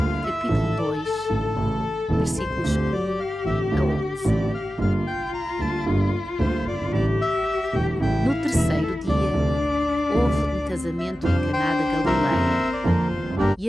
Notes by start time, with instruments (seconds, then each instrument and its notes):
Already playing: double bass D2, grand piano D2 D3 G3 A#3 F4, cello F4, bandoneon F5
0.24 bandoneon E5
0.48 grand piano A1 A2 D3 F3 A3 F4, double bass A1, cello A4
0.78 bandoneon D5
1.04 bandoneon A4
1.29 grand piano A1 A2 D3 F3 A3 F4, double bass A1
1.55 double bass A1, grand piano A1 A2 C#3 E3 A3 E4, cello A4
2.09 double bass E1, grand piano E1 E2 C#3 E3 A3 E4, bandoneon A4
2.36 double bass C2, bandoneon C5
2.44 grand piano B1
2.50 grand piano C2
2.57 grand piano C#2
2.63 grand piano D2 D3 A3 C4 F4, double bass D2, cello G4
2.92 bandoneon D5
3.20 bandoneon F5
3.45 double bass A1, grand piano A1 A2 D3 A3 C4 F4, bandoneon E5
3.71 grand piano D2 D3 A3 C4 F4, double bass D2
4.24 grand piano A1 A2 D3 A3 C4 F4, double bass A1, bandoneon D5
4.54 bandoneon F5
4.78 double bass G1, grand piano G1 G2 D3 G3 A#3 F4, cello F4, bandoneon F5
5.07 bandoneon G5
5.34 bandoneon A#5
5.59 double bass D2, grand piano D2 D3 G3 A#3 F4, bandoneon A5
5.85 double bass G1, grand piano G1 G2 D3 G3 A#3 F4
6.39 grand piano D2 D3 G3 A#3 F4, double bass D2, bandoneon C5
6.65 double bass G1, bandoneon D5
6.72 grand piano F#1
6.79 grand piano G1
6.86 grand piano G#1
6.92 grand piano A1 A2 D3 G3 A3 E4, double bass A1, cello G4, bandoneon D5
7.22 bandoneon E5
7.73 grand piano E1 E2 D3 G3 A3 E4, double bass E1, bandoneon G5
7.99 double bass A1, grand piano A1 A2 C#3 G3 A3 E4, cello E4, bandoneon G5
8.29 bandoneon F5
8.53 double bass E1, grand piano E1 E2 C#3 G3 A3 E4, bandoneon E5
8.82 bandoneon A4
9.07 double bass D2, grand piano C3 D3 F3, cello D4, bandoneon D5
9.34 double bass D2, grand piano C3 D3 F3
10.14 double bass D2, grand piano C3 D3 F3
10.70 cello C4
10.99 bandoneon E5
11.23 double bass F2, grand piano F2 C3 F3 G3 F4, bandoneon G3 C4 F4 C5 F5, cello D4
11.53 bandoneon C5 G5
12.04 grand piano C2 C3 F3 G3 F4, double bass C2, bandoneon G3 C4 F4 A#4 C5 E5
12.30 grand piano F2 D3 F3 A#3 C4 F4, double bass F2, bandoneon A#3 C4 D4, cello C4
12.73 bandoneon D5
12.83 grand piano F2 D3 F3 A#3 C4 F4, double bass F2, bandoneon A#3 C4 D4 C5, cello F4
13.12 double bass F1
13.17 grand piano E2
13.23 grand piano F2
13.30 grand piano F#2
13.37 grand piano G1 G2 D3 G3 A#3 G4, double bass G1, bandoneon G3 A#3 D4 G4 A#4, cello D4